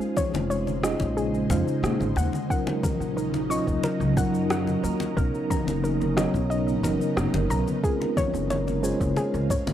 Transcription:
Already playing: C#3 G#3 C#4 D#4 F4 G#4 C5
0.01 shaker
0.17 C#5, kick, low conga, shaker
0.34 F1, muted conga, shaker
0.50 C#5, shaker
0.67 high conga, shaker
0.83 G#3 C#4 D#4 F4 G#4 D#5, cross-stick, shaker
1.00 A#1, kick, muted conga, shaker
1.17 G#4, shaker
1.34 shaker
1.50 F2 G#3 C#4 D#4 F4 C5 F5, muted conga, low conga, shaker
1.68 shaker
1.83 A#2 G#4, cross-stick, shaker
2.00 G#1, high conga, shaker
2.16 D#2 F#3 D#4 A#4 F#5, muted conga, shaker
2.33 high conga, shaker
2.49 F#3 C#4 D#4 F4 A#4 F#5, kick, shaker
2.67 muted conga, shaker
2.83 A#4, kick, high conga, low conga, shaker
3.00 A#1, shaker
3.17 A#4, shaker
3.34 muted conga, high conga, shaker
3.49 F#3 C#4 D#4 F4 D#5 C#6, shaker
3.67 D#2, kick, shaker
3.84 A#4, muted conga, shaker
4.00 C#2, shaker
4.16 F#2 F#3 C#4 D#4 F4 A#4 F#5, kick, low conga, shaker
4.34 shaker
4.50 F#5, cross-stick, muted conga, shaker
4.67 high conga, shaker
4.83 D#2 A#4, shaker
5.00 muted conga, shaker
5.15 B1 F#3 B3 C#4 D#4 A#4, kick, shaker
5.35 shaker
5.50 A#5, kick, low conga, shaker
5.67 F#1, muted conga, shaker
5.84 A#4, shaker
6.01 high conga, shaker
6.16 F#3 B3 C#4 D#4 C#5 D#5, cross-stick, muted conga, shaker
6.34 B1, kick, shaker
6.50 D#5, shaker
6.68 shaker
6.83 F#1 F#3 B3 C#4 D#4 A#4, muted conga, low conga, shaker
7.01 shaker
7.17 F#1 A#4, cross-stick, shaker
7.34 F#1, muted conga, high conga, shaker
7.50 B1 A#5, shaker
7.68 high conga, shaker
7.82 G#3 C4 C#4 F4 G#4 A#4, kick, shaker
8.01 muted conga, shaker
8.17 C#5, kick, high conga, low conga, shaker
8.33 F#1, shaker
8.50 C#5, muted conga, shaker
8.68 high conga, shaker
8.83 G#3 C#4 F4 G#4 C5 C#5, shaker
9.00 F#1, kick, shaker
9.17 G#4, muted conga, shaker
9.34 C#2, shaker
9.50 C#5, kick, low conga, shaker
9.67 F#1, muted conga, shaker

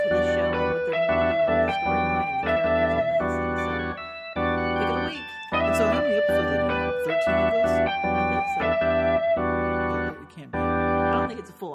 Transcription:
Already playing: D5
0.10 E2 G3 B3 D4 F#4
0.54 B4
0.93 E5
1.09 E2 G3 B3 D4 F#4
1.47 E2 G3 B3 D4 A4
1.69 G5
1.85 E2 F#3 G3 B3 D4
2.43 E2 G3 B3 D4 A4
2.47 E5
2.64 E2 G3 B3 D4 A4
3.20 E2 G3 B3 D4 F#4
3.58 D5
3.79 C#5
3.97 E5
4.36 E2 G3 B3 D4 F#4 D5
4.57 F#5
4.76 G5
4.97 G5
5.15 A5
5.52 E2 G3 B3 D4 E4 E5
5.93 D5
6.29 E2 G3 B3 D4 G4
6.70 B4
7.10 E5
7.26 E2 G3 B3 D4 F#4
7.63 E2 G3 B3 D4 F#4
7.87 G5
8.03 E2 F#3 G3 B3 D4
8.60 E2 G3 B3 D4 A4 E5
8.81 E2 G3 B3 D4 G4
9.36 E2 G3 B3 D4 F#4
10.53 E2 G3 B3 D4 G4

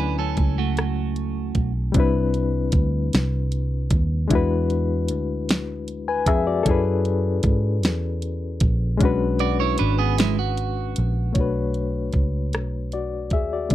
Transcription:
Already playing: D2 F#3 A3 C#4 E4 B4 G#5
0.00 D4
0.19 C#4 A4
0.37 C#2, kick, closed hi-hat
0.58 A3 F#4
0.77 cross-stick, closed hi-hat
1.16 closed hi-hat
1.55 B1, kick, closed hi-hat
1.92 C2 G3 C4 D4, kick, closed hi-hat
1.98 E4 B4
2.34 closed hi-hat
2.72 D2, kick, closed hi-hat
3.13 C2, snare, closed hi-hat
3.52 closed hi-hat
3.91 D#2, kick, closed hi-hat
4.28 E2 G#3 D4 E4, kick, closed hi-hat
4.33 F#4 B4
4.70 closed hi-hat
5.08 D2, closed hi-hat
5.49 snare, closed hi-hat
5.88 closed hi-hat
6.08 B4 G#5
6.26 F2 G#4 E5, kick, closed hi-hat
6.47 F#4 D5
6.63 F#2 C#4 E4 A4, kick, closed hi-hat
6.69 G#4 B4
7.05 closed hi-hat
7.43 G#2, kick, closed hi-hat
7.83 E2, snare, closed hi-hat
8.22 closed hi-hat
8.60 A#1, kick, closed hi-hat
8.97 B1 G#3 C#4 D4, kick, closed hi-hat
9.03 F#4 B4
9.39 F#4 D5, closed hi-hat
9.60 E4 C#5
9.78 G#1 D4 B4, closed hi-hat
9.99 B3 G#4
10.18 G#3 E4, snare, closed hi-hat
10.39 F#4
10.57 closed hi-hat
10.96 A#1, closed hi-hat
11.33 B1 A3 D4 C#5, kick, closed hi-hat
11.38 F#4 B4
11.74 closed hi-hat
12.13 C#2, kick, closed hi-hat
12.53 B1, cross-stick, closed hi-hat
12.92 F#4 D5, closed hi-hat
13.30 D#2 G#4 E5, kick, closed hi-hat
13.53 F#4 D5
13.69 E2 G#3 C#4, kick, closed hi-hat

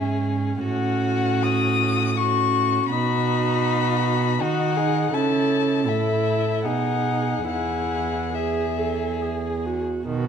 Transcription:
Already playing: G#2 C#4 G#4
0.62 A2 C#4 F#4 F#5
1.43 D#6
2.17 C#4 F#4 C#6
2.90 B2 D#4 F#4 B5
4.40 D#3 D#4 F#4 F#5
4.76 G#4
5.12 C#3 E4 A4 A5
5.87 A2 E4 A4 E5
6.65 B2 D#4 G#4 F#5
7.47 E2 E4 G#4 F#5
8.35 G#4 E5
8.78 A4
9.21 G#4
9.65 F#4
10.07 B2 D#3 F#4

